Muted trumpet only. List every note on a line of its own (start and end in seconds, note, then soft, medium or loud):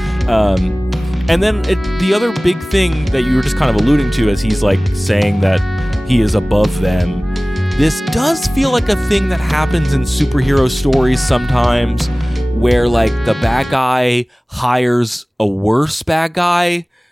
0.00 0.34 G#4 medium
1.51 2.96 E4 loud
3.10 3.74 F#4 loud
3.81 4.30 F#4 medium
5.44 6.06 F#4 loud
7.23 8.68 G#4 loud
8.81 9.45 F#4 loud
9.52 10.01 F#4 loud
11.15 11.78 F#4 loud
12.93 13.75 C#4 loud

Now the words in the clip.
Um, and then it, the other big thing that you were just kind of alluding to as he's like saying that he is above them. This does feel like a thing that happens in superhero stories sometimes where like the bad guy hires a worse bad guy